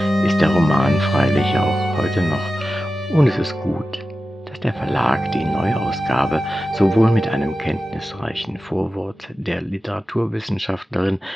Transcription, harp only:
0.00 0.81 G2 soft
0.00 0.85 G3 soft
0.00 0.85 G4 soft
0.00 1.37 C5 soft
0.82 4.72 G2 soft
1.37 3.28 A3 soft
1.37 3.29 F#4 soft
1.37 3.29 C5 soft
3.29 4.81 A3 soft
3.29 4.81 F#4 soft
3.29 4.81 C5 soft
4.75 8.65 G1 soft
4.75 8.65 D2 soft
6.70 9.84 G4 soft
6.70 9.87 A#4 soft
6.74 9.89 D5 soft

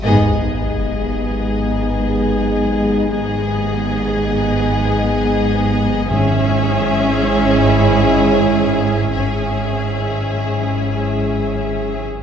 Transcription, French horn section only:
0.05 3.06 B3 medium
0.05 3.06 D#4 medium
3.10 5.95 B3 medium
3.10 5.95 D#4 medium
6.12 9.12 C#4 medium
6.12 9.12 E4 medium
9.16 11.92 C#4 medium
9.16 11.93 E4 medium

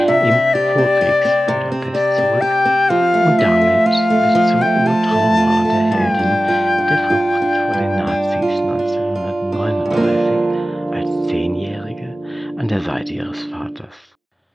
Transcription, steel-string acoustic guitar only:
0.00 0.16 G2 medium
0.00 0.16 D4 soft
0.00 0.16 F4 soft
0.08 1.47 C3 medium
0.31 0.78 C4 soft
0.55 1.00 G4 soft
0.78 1.24 C4 soft
1.01 1.93 G4 medium
1.25 1.71 C4 soft
1.48 2.99 C3 medium
1.72 2.18 C4 soft
1.95 2.41 G4 medium
2.18 2.65 C4 soft
2.42 2.99 G4 soft
2.65 3.14 C4 soft
2.90 4.34 F3 medium
3.14 3.60 A3 soft
3.39 3.85 F4 medium
3.61 4.09 A3 soft
3.86 4.85 F4 medium
4.10 4.60 A3 soft
4.35 7.76 F3 medium
4.61 5.10 A3 soft
4.86 5.37 F4 soft
5.11 5.64 A3 soft
5.37 6.48 F4 soft
5.65 6.03 A3 soft
5.92 7.71 G2 medium
6.19 6.78 D4 soft
6.48 7.10 F4 soft
6.78 7.41 D4 soft
7.10 8.42 F4 soft
7.42 8.07 D4 soft
7.73 9.84 G2 soft
8.07 8.78 D4 soft
8.42 9.15 F4 soft
8.79 9.52 D4 soft
9.15 10.03 F4 soft
9.52 10.00 D4 soft
9.86 13.70 G2 soft
9.90 13.75 D3 soft
9.90 13.78 F3 soft
9.97 13.81 A#3 soft
9.97 13.84 D4 soft
10.03 13.87 F4 soft

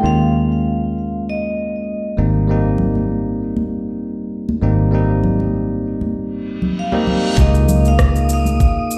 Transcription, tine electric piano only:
0.01 2.13 G#3 medium
0.01 2.14 A#3 medium
0.01 2.14 C#4 medium
0.01 2.15 F4 medium
2.17 2.45 G3 medium
2.17 2.45 A#3 medium
2.17 2.45 C4 medium
2.17 2.46 D#4 medium
2.48 4.59 G3 medium
2.48 4.60 A#3 medium
2.48 4.60 C4 medium
2.48 4.61 D#4 medium
4.62 4.89 G3 medium
4.62 4.90 A#3 medium
4.62 4.90 C4 medium
4.62 4.90 D#4 medium
4.91 6.89 G3 medium
4.91 6.90 A#3 medium
4.91 6.90 C4 medium
4.91 6.91 D#4 medium
6.92 7.34 G3 medium
6.92 7.35 A#3 medium
6.92 7.35 C4 medium
6.92 7.35 D#4 loud
7.37 8.98 A#3 medium
7.37 8.98 D#4 medium
7.37 8.98 F4 medium
7.37 8.98 G#4 medium

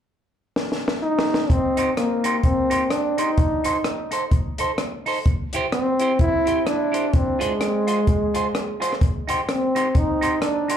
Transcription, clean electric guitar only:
1.77 1.88 D#4 medium
1.77 1.89 G4 medium
1.77 1.90 C5 medium
2.24 2.35 D#4 medium
2.24 2.36 G4 medium
2.24 2.36 C5 medium
2.70 2.82 D#4 medium
2.70 2.83 G4 medium
2.70 2.83 C5 medium
2.90 muted clean electric guitar stroke soft
3.18 3.29 D#4 medium
3.18 3.30 G4 medium
3.18 3.30 C5 medium
3.64 3.76 D#4 medium
3.64 3.77 A4 medium
3.64 3.77 C5 medium
4.11 4.23 D#4 medium
4.11 4.23 A4 medium
4.11 4.24 C5 medium
4.31 muted clean electric guitar stroke soft
4.59 4.70 D#4 medium
4.59 4.71 A4 medium
4.59 4.71 C5 medium
4.79 muted clean electric guitar stroke soft
5.06 5.17 D#4 medium
5.06 5.18 A4 medium
5.06 5.18 C5 medium
5.54 5.65 E4 medium
5.54 5.65 G4 loud
5.54 5.66 C5 loud
6.00 6.11 E4 medium
6.00 6.12 G4 medium
6.00 6.12 C5 medium
6.20 muted clean electric guitar stroke soft
6.46 6.58 E4 medium
6.46 6.58 G4 medium
6.46 6.59 C5 medium
6.65 muted clean electric guitar stroke soft
6.92 7.04 E4 medium
6.92 7.05 G4 medium
6.92 7.05 C5 medium
7.39 7.51 F4 medium
7.39 7.52 G#4 medium
7.39 7.52 C5 medium
7.87 7.99 F4 medium
7.87 7.99 G#4 medium
7.87 8.00 C5 medium
8.07 muted clean electric guitar stroke soft
8.34 8.46 F4 medium
8.34 8.46 G#4 medium
8.34 8.47 C5 medium
8.54 muted clean electric guitar stroke soft
8.80 8.92 F4 medium
8.80 8.93 G#4 medium
8.80 8.93 C5 loud
9.28 9.40 D#4 medium
9.28 9.40 G4 medium
9.28 9.41 C5 loud
9.75 9.87 D#4 medium
9.75 9.87 G4 medium
9.75 9.87 C5 medium
9.94 muted clean electric guitar stroke soft
10.21 10.33 D#4 medium
10.21 10.34 G4 medium
10.21 10.34 C5 medium
10.41 muted clean electric guitar stroke soft
10.68 10.76 D#4 medium
10.68 10.76 G4 medium
10.68 10.76 C5 medium

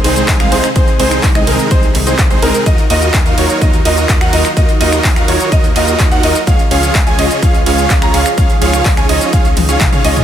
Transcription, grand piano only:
0.04 0.37 C5 loud
0.40 0.50 F5 loud
0.52 0.66 C5 loud
0.76 0.90 C5 loud
1.00 1.23 C5 loud
1.35 1.44 D#5 medium
1.47 1.68 A#4 medium
1.71 1.86 C5 loud
2.07 2.21 C5 medium
2.31 2.40 C5 medium
2.42 2.63 A#4 loud
2.66 2.81 D#5 loud
2.90 3.13 D#5 loud
3.26 3.35 F5 medium
3.38 3.59 C#5 medium
3.62 3.76 D#5 loud
3.85 4.18 D#5 loud
4.21 4.31 F#5 loud
4.33 4.47 D#5 loud
4.57 4.71 D#5 loud
4.81 5.04 D#5 loud
5.16 5.25 F5 medium
5.28 5.49 C#5 medium
5.52 5.66 D#5 loud
5.76 6.09 D#5 loud
6.12 6.22 F#5 loud
6.23 6.38 D#5 loud
6.47 6.62 F5 loud
6.71 6.94 F5 loud
7.07 7.16 G#5 medium
7.19 7.40 D#5 medium
7.43 7.57 F5 loud
7.66 7.99 F5 loud
8.02 8.12 A#5 loud
8.14 8.28 F5 loud
8.38 8.52 F5 loud
8.62 8.85 F5 loud
8.97 9.06 G#5 medium
9.09 9.30 D#5 medium
9.33 9.48 F5 loud
9.69 9.83 F5 medium
9.93 10.02 F5 loud
10.05 10.24 D#5 loud

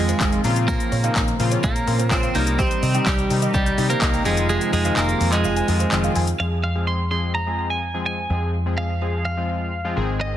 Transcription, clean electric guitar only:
0.00 0.40 G#3 medium
0.68 1.36 A#3 loud
1.64 2.13 A#3 loud
2.11 2.36 C4 loud
2.35 2.60 A#3 loud
2.59 3.08 C4 loud
3.06 3.53 G3 loud
3.54 3.89 G3 medium
3.90 4.25 A#3 loud
4.25 4.48 G#3 medium
4.49 4.72 G#3 medium
4.73 4.97 G#3 medium
4.97 5.32 A#3 medium
5.33 6.12 G#3 medium
6.40 6.46 F5 medium
6.64 6.87 F5 medium
6.87 7.10 C6 loud
7.11 7.34 C6 medium
7.35 7.70 A#5 medium
7.70 8.05 G#5 medium
8.06 8.51 G#5 medium
8.78 9.24 F5 loud
9.25 9.93 F5 loud
10.21 10.36 D#5 medium

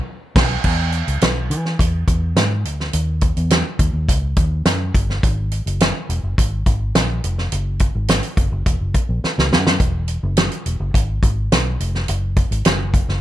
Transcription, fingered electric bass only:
0.36 0.56 B1 loud
0.64 1.01 E2 medium
1.08 1.20 C#2 medium
1.22 1.52 B1 medium
1.50 1.75 E3 medium
1.80 2.04 E2 medium
2.08 2.32 E2 medium
2.36 2.65 G#2 medium
2.65 2.89 D2 medium
2.94 3.30 D#2 medium
3.37 3.61 E2 medium
3.80 3.92 D#2 medium
3.93 4.06 D#2 medium
4.09 4.33 C#2 medium
4.37 4.62 D#2 medium
4.66 4.90 F#2 medium
4.95 5.19 G1 medium
5.23 5.60 G#1 loud
5.66 5.90 F#1 medium
6.09 6.21 E1 medium
6.23 6.35 F#1 medium
6.38 6.62 G#1 medium
6.67 6.91 G#1 medium
6.95 7.19 A#1 medium
7.24 7.48 F1 medium
7.52 7.89 F#1 medium
7.95 8.19 G#1 medium
8.38 8.50 F#1 medium
8.52 8.64 F#1 medium
8.66 8.78 E1 loud
8.81 8.93 F#1 medium
9.09 9.21 A#1 medium
9.24 muted fingered electric bass stroke soft
9.38 9.53 C#2 medium
9.52 9.76 F#2 medium
9.80 10.17 E1 medium
10.23 10.47 F#1 medium
10.66 10.78 E1 medium
10.80 10.92 F#1 medium
10.94 11.19 G#1 medium
11.23 11.47 G#1 medium
11.52 11.76 B1 loud
11.80 12.04 F1 medium
12.09 12.45 F#1 medium
12.51 12.63 G#1 loud
12.66 13.02 F#1 loud
13.09 13.21 F#1 medium

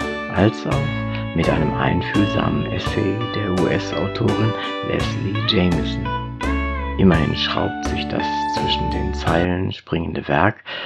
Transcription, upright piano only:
0.00 0.45 F#4 medium
0.00 0.46 A4 medium
0.00 0.46 D5 medium
1.43 1.89 E4 medium
1.43 1.89 A4 soft
1.43 1.89 C#5 medium
2.15 2.60 E4 medium
2.15 2.60 A4 medium
2.15 2.61 C#5 medium
3.58 4.03 D4 medium
3.58 4.03 G4 medium
3.58 4.03 B4 medium
4.28 4.74 D4 medium
4.28 4.74 G4 medium
4.28 4.74 B4 medium
5.71 6.17 C#4 medium
5.71 6.17 E4 medium
5.71 6.17 A4 medium
6.42 6.88 C#4 medium
6.42 6.88 E4 medium
6.42 6.88 A4 medium
7.85 8.30 D4 medium
7.85 8.31 F#4 medium
7.85 8.31 A4 medium
8.55 9.01 D4 medium
8.55 9.02 F#4 medium
8.55 9.02 A4 medium

